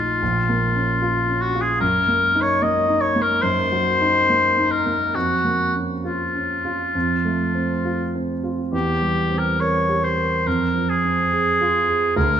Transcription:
Already playing: A#1 A3 D#4 F4
0.22 A#1
0.49 A#3
0.75 C#4
1.02 F4
1.28 C#4
1.41 F#4
1.55 F4
1.61 G#4
1.80 F#2 A#4
2.08 A#3
2.35 D#4
2.41 C#5
2.62 A#3 D#5
2.88 D#4
3.01 C#5
3.16 A#3
3.22 A#4
3.42 F#2 C5
3.72 F#3
4.01 D#4
4.30 A#3
4.58 D#4
4.71 A#4
4.86 A#3
5.15 F2 F#4
5.45 A#3
5.75 C#4
6.04 F4
6.35 C#4
6.65 F4
6.95 F2
7.25 A3
7.55 C4
7.85 F4
8.15 C4
8.44 F4
8.73 E2 G4
9.02 G3
9.31 C4
9.38 A#4
9.60 A#4 C#5
9.89 G4
10.04 C5
10.18 A#4
10.46 F2 A#4
10.75 F3
10.89 G#4
11.04 C4
11.33 G#4
11.61 F4
11.89 G#4
12.16 D2 A#4

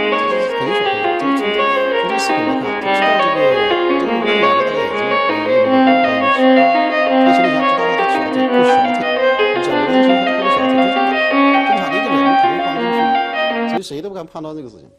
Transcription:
Already playing: G#3
0.13 C#5
0.31 C5
0.51 A#4
0.68 G#4
0.86 G4
1.04 F4
1.23 C#4
1.41 G#3
1.59 C#5
1.76 C5
1.94 A#4
2.12 G4
2.29 D#4
2.47 C4
2.65 G#3
2.83 G3
3.02 D#5
3.19 C#5
3.37 C5
3.53 G#4
3.71 F4
3.90 C#4
4.06 A#3
4.24 G#3
4.43 C#5
4.60 C5
4.77 A#4
4.93 G#3
5.11 C#5
5.29 D#4
5.48 C5
5.67 C4
5.87 F5
6.04 D#5
6.23 C#5
6.38 C4
6.56 F5
6.75 D#4
6.92 D#5
7.09 C4
7.26 F5
7.44 D#5
7.62 C#5
7.79 A#4
7.98 G4
8.15 D#4
8.33 C4
8.50 B3
8.68 G5
8.84 F5
9.03 D#5
9.19 C5
9.39 G#4
9.55 F4
9.72 D4
9.89 C4
10.09 F5
10.27 D#5
10.44 C#5
10.61 C4
10.78 F5
10.96 G4
11.14 D#5
11.34 C#4
11.54 G5
11.73 F5
11.91 D#5
12.09 C#4
12.26 G5
12.44 F4
12.61 F5
12.78 A#3
12.98 G5
13.15 F5
13.35 D#5
13.53 A#3
13.73 G5

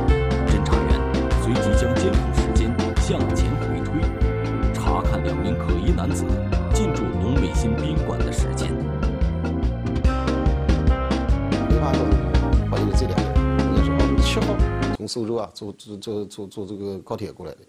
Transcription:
Already playing: F5 C6
0.07 C2 C3 C4 F4 A4 C5, kick, closed hi-hat, tambourine
0.31 A3 C4 F4 A4 C5, snare, closed hi-hat, tambourine
0.41 A3 C4 F4 A4 D5
0.48 D2 A#4, kick, clap, closed hi-hat, tambourine
0.72 A3 C4 E4 F4 G4 A4 A#4 D5, kick, snare, closed hi-hat, tambourine
0.82 A3 C4 F4 A4 C5
0.90 C2 C3 A#4 E5 G5, kick, closed hi-hat, tambourine
1.13 A#3 C4 E4 G4 A#4 C5, snare, closed hi-hat, tambourine
1.31 A#1 G4, kick, clap, closed hi-hat, tambourine
1.55 G1 A#3 C4 E4 G4 A4 A#4 C5, snare, closed hi-hat, tambourine
1.65 A#3 C4 E4 G4 A#4
1.73 F1 A4 C5, kick, closed hi-hat, tambourine
1.96 A3 C4 E4 F4 A4, snare, closed hi-hat, tambourine
2.06 A3 C4 E4 F4 G4
2.14 C2 A3 C4 F4, kick, clap, closed hi-hat, tambourine
2.37 A3 C4 E4 F4 A4, kick, snare, closed hi-hat, tambourine
2.47 A3 C4 E4 F4 A4
2.56 F1, kick, closed hi-hat, tambourine
2.78 A3 C4 E4 F4 A4, snare, closed hi-hat, tambourine
2.97 G1, kick, snare, clap, tambourine
3.08 high tom
3.19 G1 A3 C4 E4 F4 G4, mid tom, tambourine
3.28 A3 C4 E4 F4 C5, floor tom
3.38 A1 A2 A3 C4 E4 G4 A4 E5 G5 C6, kick, crash
3.60 C4 E4 G4 A4, cross-stick, closed hi-hat
3.70 C4 E4 G4 A4
3.80 G1 G4, closed hi-hat
4.01 C4 E4 G4 A4, kick, cross-stick, closed hi-hat
4.20 A1 A2 C#4 E4 A4 E5 C#6, kick, closed hi-hat
4.44 C#4 E4 G4 A4, cross-stick, closed hi-hat
4.53 C#4 E4 G4 A4
4.63 A1, kick, closed hi-hat
4.86 C#4 E4 F4 G4 A4 C5, kick, cross-stick, closed hi-hat
5.04 D2 D3 C4 D4 F4 C5 F5 A5 D6, kick, closed hi-hat
5.27 C4 D4 F4 A4, cross-stick, closed hi-hat
5.35 C4 D4 F4 A4
5.45 E2, closed hi-hat
5.68 C4 D4 F4 C5, kick, cross-stick, closed hi-hat
5.87 F2 D#4 D#6, kick, closed hi-hat
6.10 C4 D#4 F4 A4, cross-stick, closed hi-hat
6.20 C4 D#4 F4 G4
6.29 G2 C5 D#5, kick, closed hi-hat
6.52 F2 D5 F5, kick, cross-stick, closed hi-hat
6.71 A#1 A#2 F3 A#3 D4 F4 A4 A5 D6, kick, closed hi-hat
6.93 A#3 D4 F4 A4, cross-stick, closed hi-hat
7.04 A#3 D4 F4 A4
7.13 F2 A#4, closed hi-hat
7.36 A#3 D4 F4 A#4, kick, cross-stick, closed hi-hat
7.54 D2, kick, closed hi-hat
7.77 A#3 D4 F4 A4 C5, cross-stick, closed hi-hat
7.87 A#3 D4 F4 A4
7.96 A#1 F4 A4 D5, kick, closed hi-hat
8.19 A#3 D4 F4 A4, kick, cross-stick, closed hi-hat
8.37 C2 C3 G3 A#3 C4 E4 G4 E5 G5 C6, kick, closed hi-hat
8.60 A#3 C4 E4 G4, cross-stick, closed hi-hat
8.70 A#3 C4 E4 G4
8.80 D2 E4 G4 A#4, closed hi-hat
9.02 A#3 C4 E4 A4, kick, cross-stick, closed hi-hat
9.21 E2, kick, closed hi-hat
9.43 A#3 C4 E4 A#4, cross-stick, closed hi-hat
9.52 A#3 C4 E4 G4
9.63 A#1, kick, snare
9.85 A#3 C4 E4 G4, mid tom
9.95 floor tom
10.03 C2 C3 D#3 G3 C4 A#4 D#5 G5 C6, kick, crash
10.27 A#3 C4 D#4 G4 A#4, snare, closed hi-hat
10.36 A#3 C4 D#4 G4 C5
10.45 C#2 A#3, kick, closed hi-hat
10.68 D#2 A#3 C4 D#4 G4 C5, kick, snare, closed hi-hat
10.78 A#3 C4 D#4 G4 A#4
10.86 C2 C3 E3 G3 C4 E5, kick, closed hi-hat
11.10 A#3 C4 E4 G4 A#4, snare, closed hi-hat
11.29 G1 C#4, kick, closed hi-hat
11.51 G3 A#3 C4 D#4 E4 G4 C5, snare, closed hi-hat
11.61 A#3 C4 E4 G4 A#4
11.69 D#2 D#3 A#4 D#5 C#6, kick, closed hi-hat
11.92 A#3 C#4 D#4 G4 A#4, snare, closed hi-hat
12.01 A#3 C#4 D#4 G4 C5
12.11 C2, kick, closed hi-hat
12.33 A#1 A#3 C#4 D#4 G4 A#4, kick, snare, closed hi-hat
12.42 A#3 C#4 D#4 G4 A#4
12.52 G#1 G#2 G#4 D#5 F#5 C6, kick, closed hi-hat
12.75 G#3 C4 D#4 F#4 G#4, snare, closed hi-hat
12.93 F#1 C5 D#5 G#5, kick, closed hi-hat
13.16 C2 G#4 C5 F#5, snare, closed hi-hat
13.34 C#2 C#3 F3 G#3 C4 C5 F5, kick, closed hi-hat
13.57 G#3 C4 C#4 F4 G#4, snare, closed hi-hat
13.67 G#3 C4 C#4 F4 A#4
13.77 D#2 F3 G#3 C#4, kick, closed hi-hat
13.99 C2 G#3 C4 C#4 F4 G4, kick, snare, closed hi-hat
14.09 G#3 C4 C#4 F4 G#4
14.18 A#1 F3 G#3 C#4, kick, closed hi-hat
14.40 G#3 C4 C#4 D#4 F4 A#4, snare, closed hi-hat
14.58 G#1 G#3 C4 F4, kick, closed hi-hat
14.81 G#3 C4 C#4 F4 G4, snare, closed hi-hat
14.90 G#3 C4 C#4 F4 G#4

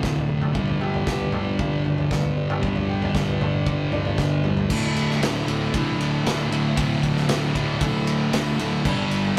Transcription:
Already playing: D2 A2 D3 A3 E4
0.03 A1 D3, kick, snare
0.16 floor tom
0.29 F1 A2
0.42 mid tom
0.54 G1 G2 D3 G3, kick, floor tom
0.68 floor tom
0.81 G1 G4, mid tom
0.94 floor tom
1.07 G1 B3, kick, snare
1.20 floor tom
1.32 G1 D4, floor tom, mid tom
1.59 G1 G4, kick, floor tom
1.85 D2 D4, floor tom
1.98 floor tom
2.11 G1 B3, kick, snare, mid tom
2.24 floor tom
2.37 G3
2.50 mid tom
2.62 G1 G2 D3 G3, kick, floor tom
2.76 floor tom
2.90 G4
3.02 floor tom
3.15 G1 B3, kick, snare
3.28 floor tom
3.40 G1 D4, floor tom, mid tom
3.66 G1 G4, kick, floor tom
3.92 G1 D4, floor tom
4.05 floor tom
4.18 D2 B3, kick, snare
4.44 G1 G3, mid tom
4.57 floor tom
4.70 D1 D2 A2 D3, kick, crash
4.96 D1, ride
5.11 snare
5.22 D1 D2 A2 D3, snare, ride
5.47 D1 D2 A2 D3, ride
5.74 A1 D2 A2 D3, kick, ride
6.00 D1, ride
6.25 D1 D2 A2 D3, snare, ride
6.50 D1 D2 A2 D3, ride
6.77 D1 D2 A2 D3, kick, ride
7.03 D1, kick, ride
7.17 snare
7.29 D1 D2 A2 D3, snare, ride
7.55 D1 D2 A2 D3, kick, ride
7.81 D1 D2 A2 D3, kick, ride
8.07 ride
8.33 D1 D2 A2 D3, snare, ride
8.59 D1 D2 A2 D3, ride
8.85 G1 G2 D3 G3, kick, crash
9.11 G1, ride

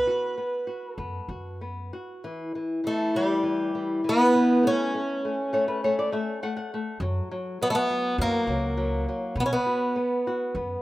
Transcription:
Already playing: B3 B4
0.07 F#4
0.38 B3
0.67 F#4
0.95 F#2 B3 A4
1.28 F#2 F#4
1.61 B3
1.93 F#4
2.24 E3
2.55 E3
2.84 E3 A3
3.15 E3 G3
3.43 E3
3.75 E3
4.04 E3
4.09 B3
4.35 E3
4.63 A3 C#4
4.95 A3
5.25 A3
5.53 A3 C#5
5.68 B4
5.84 A3 C#5
5.99 D5
6.12 A3 E5
6.43 A3 F#5
6.57 F#5
6.74 A3
7.00 F#2 F#3
7.31 F#3
7.62 F#3 B3
7.70 A3
7.75 B3
7.90 F#3
8.18 F#2 F#3 A#3
8.47 C#2 F#3
8.77 F#3
9.09 F#3
9.36 B1 B3
9.40 B3
9.46 C#4
9.53 B3
9.66 F#4
9.96 B3
10.27 F#4
10.55 F#2 B3

